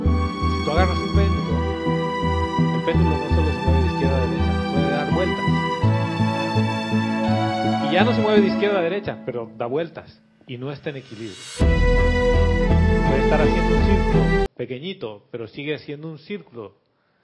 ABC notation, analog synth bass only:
X:1
M:4/4
L:1/8
Q:1/4=83
K:Edor
V:1 name="Analog synth bass" clef=bass
E,, E,, E,, E,, E,, E, E,, E, | E,, E,, E,, E,, E,, E, E,, E, | A,, A,, A,, A,, A,, A, A,, A, | z8 |
E,, E,, E,, E,, E,, E, E,, E, |]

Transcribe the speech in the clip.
Si tú agarras un péndulo, el péndulo no solo se mueve de izquierda a derecha, puede dar vueltas. ¿ya? Y ya no se mueve de izquierda a derecha, pero da vueltas y no está en equilibrio. Y puede estar haciendo un círculo pequeñito, pero sigue siendo un círculo.